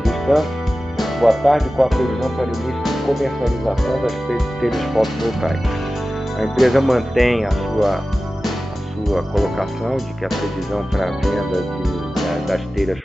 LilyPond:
<<
  \new Staff \with { instrumentName = "Grand piano" } { \time 6/8 \key g \major \tempo 4. = 64 <a g' d'' fis''>4 r8 <a g' cis'' d'' fis''>4 r8 | <a c' g' b'>4 r8 <c' e' g' d''>4 r8 | <b d' g' cis'' d''>4 r8 <c' e' cis'' d'' fis''>4 r8 | <g d' fis' b'>4 r8 <g d' fis' aes' a'>4 r8 |
<g d' e' bes' b'>4 r8 <g d' e' fis'>4 r8 | <g cis' e' g' a'>4 r8 <g cis' e' b'>4 r8 | <g b d' b'>4 r8 <a d' fis' c''>4 r8 | }
  \new Staff \with { instrumentName = "Grand piano" } { \clef bass \time 6/8 \key g \major e4. r4. | e4. d4. | d4. d4. | g,4. r4. |
g,4. r4. | a,4. r4. | d4. d4. | }
  \new Staff \with { instrumentName = "Horn section" } { \time 6/8 \key g \major << { <b b'>8 <b b'>4 <e' e''>4 r8 | r8 <g g'>8 <a a'>4 <a a'>4 | <b b'>2~ <b b'>8 r8 | r2. |
r2. | r2. | r2. | } \\ { <d' g'>8 <d' g'>4 <g' a'>4. | r4 <c' e'>4 <c' e'>4 | <d' g'>2~ <d' g'>8 r8 | r2. |
r2. | r2. | r2. | } >> }
  \new Staff \with { instrumentName = "Tonewheel organ" } { \time 6/8 \key g \major <g d' a' fis''>2. | <a c' g' b'>4. <g d' e' c''>4. | <g b d' b'>4. <e c' d' fis''>4. | g'8 a'8 b'16 a'16 g'8 r8 g'16 e'16 |
r4 e'8 d'8 b8 r16 e'16~ | e'4~ e'16 r8. g'8 a'16 cis''16 | b'8 b'8 a'16 g'16 fis'8 r4 | }
  \new Staff \with { instrumentName = "Tonewheel organ" } { \time 6/8 \key g \major r2. | r2. | r2. | <a b fis'>2 <a b fis'>8 r8 |
<g d' fis'>4. r4 <g d' fis'>8 | <g b cis'>8 r2 <g b cis'>8 | <g b d'>4. <fis c' e'>8 r4 | }
  \new Staff \with { instrumentName = "Fingered electric bass" } { \clef bass \time 6/8 \key g \major e,4. d,4 d,8 | e,4. d,4 c,8 | d,4. d,4 fis,,8 | g,,4. fis,,8 e,,8 fis,,8 |
g,,4. fis,,8 fis,,8 g,,8 | a,,4. g,,8 b,,8 cis,8 | d,4. d,8 b,,8 c,8 | }
  \new DrumStaff \with { instrumentName = "Drums" } \drummode { \time 6/8 <hh bd>8 <hh sn>8 <hh bd>8 <hh sn>8 hh8 <hh bd>8 | <hh bd>8 hh8 hh8 <hh sn>8 hh8 <hh bd>8 | <hh bd>8 hh8 <hh bd>8 sn8 sn16 sn16 tomfh16 tomfh16 | <cymc bd>8 hh8 hh8 <hh sn>8 hh8 <hh bd>8 |
<hh bd>8 <hh sn>8 <hh bd>8 <hh sn>8 hh8 <hh bd>8 | <hh bd>8 hh8 hh8 <hh sn>8 hh8 <hh bd>8 | <hh bd>8 hh8 <hh bd>8 <hh sn>8 hh8 <hh bd>8 | }
>>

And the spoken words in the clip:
dos Santos. Boa tarde, qual a previsão para o início de comercialização das telhas fotovoltaicas? A empresa mantém a sua a sua colocação de que a previsão para a venda de, da, das telhas